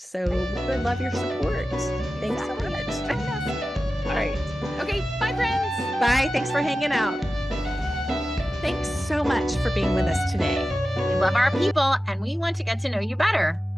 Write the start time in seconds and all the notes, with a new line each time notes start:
0.26 B1 D5, kick
0.55 B3 D4 F#4 B4 E5, snare
0.71 F#5, snare
0.83 F#2 F#5, snare
1.12 B3 D4 F#4 B4 E5, snare
1.30 D5
1.41 B1 C#5, kick
1.59 D5
1.71 B3 D4 F#4 B4 C#5, snare
1.87 snare
1.99 D2 D5, snare
2.29 B3 D4 F#4 B4
2.59 G1 D5, kick
2.87 B3 D4 G4 B4 E5, snare
3.04 F#5, snare
3.17 D2 F#5, snare
3.45 B3 D4 G4 B4 E5, snare
3.62 D5
3.75 G1 C#5, kick
3.89 D5
4.05 B3 D4 G4 B4 C#5, snare
4.20 snare
4.33 D2 D5, snare
4.49 snare
4.61 B3 D4 G4 B4, snare
4.78 snare
4.91 B1 E5, kick
5.20 B3 D4 F#4 B4 F#5, snare
5.35 G5, snare
5.49 F#2 G5, snare
5.63 A5
5.78 B3 D4 F#4 B4, snare
5.93 G5
6.06 B1 F#5, kick
6.35 B3 D4 F#4 B4 G5, snare
6.49 A5
6.63 D2 G5, snare
6.86 G5
6.92 B3 D4 F#4 B4 F#5, snare
7.21 G1 D5, kick
7.50 B3 D4 G4 B4 E5, snare
7.65 F#5, snare
7.79 D2 F#5, snare
8.08 B3 D4 G4 B4 E5, snare
8.37 B1 D5, kick
8.52 snare
8.66 B3 D4 F#4 B4, snare
8.94 F#2, snare
9.24 B3 D4 F#4 B4, snare
9.39 snare
9.52 B1 D5
9.81 B3 D4 F#4 B4 E5
9.98 F#5
10.10 F#2 F#5
10.39 B3 D4 F#4 B4 E5
10.56 D5
10.68 B1 C#5
10.85 D5
10.96 B3 D4 F#4 B4 C#5
11.25 F#2 D5
11.53 B3 D4 F#4 B4
11.57 D5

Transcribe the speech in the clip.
So right. we would love your support. Exactly. Thanks so much. Join us. All uh, right. Okay. Bye, friends. Bye. Thanks for hanging out. Thanks so much for being with us today. We love our people and we want to get to know you better.